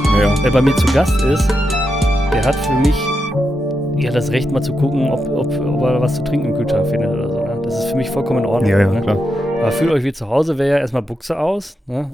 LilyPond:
<<
  \new Staff \with { instrumentName = "Violin section" } { \time 4/4 \key d \minor \tempo 4 = 145 cis'''8 d'''4 d'''4 e'''4 f'''8 | e'''8 d'''4 g''8. a''8 bes''16 d'''4 | cis''8 d''4 d''4 e''4 f''8 | e''8 d''4 f''4 e''4 d''8 |
cis''8 d''4 d''4 e''4 f''8 | e''8 d''4 g'8. a'8 bes'16 d''4 | }
  \new Staff \with { instrumentName = "Harp" } { \time 4/4 \key d \minor <g g' a' d''>4 r8 <g g' a' d''>16 <g g' a' d''>4~ <g g' a' d''>16 r8 <g g' a' d''>16 r16 | <g g' a' f''>4~ <g g' a' f''>16 r8 <g g' a' d''>8 r16 <g g' a' d''>4 r8 | <d a f' d''>4 r8 <d a f' d''>16 <d a f' d''>4~ <d a f' d''>16 r8 <d a f' d''>16 r16 | <d a f' d''>4~ <d a f' d''>16 r8 <d a f' cis''>8 r16 <d a f' d''>4 r8 |
<bes f' g' d''>4 r8 <bes f' g' d''>16 <bes f' g' d''>4~ <bes f' g' d''>16 r8 <bes f' g' d''>16 r16 | <bes f' g' d''>4~ <bes f' g' d''>16 r8 <bes f' g' d''>8 r16 <bes f' g' d''>4 r8 | }
  \new Staff \with { instrumentName = "Pipe organ" } { \clef bass \time 4/4 \key d \minor <d g a g'>1~ | <d g a g'>1 | <d f a f'>1~ | <d f a f'>1 |
<d g bes f'>1~ | <d g bes f'>1 | }
  \new Staff \with { instrumentName = "808-style bass" } { \clef bass \time 4/4 \key d \minor g,,4.~ g,,16 d,8. g,,8 bes,16 g,,8.~ | g,,8. g,,2 g,,16 r4 | r1 | r1 |
r1 | r1 | }
  \new DrumStaff \with { instrumentName = "Drums" } \drummode { \time 4/4 hh8. hh16 r8 ss16 hh16 <hc sn>8 hh16 hh16 r16 hh16 <hh ss>8 | hh8. hh16 r8 ss16 hh16 hh16 hh8 hh16 r4 | r4 r4 r4 r4 | r4 r4 r4 r4 |
r4 r4 r4 r4 | r4 r4 r4 r4 | }
>>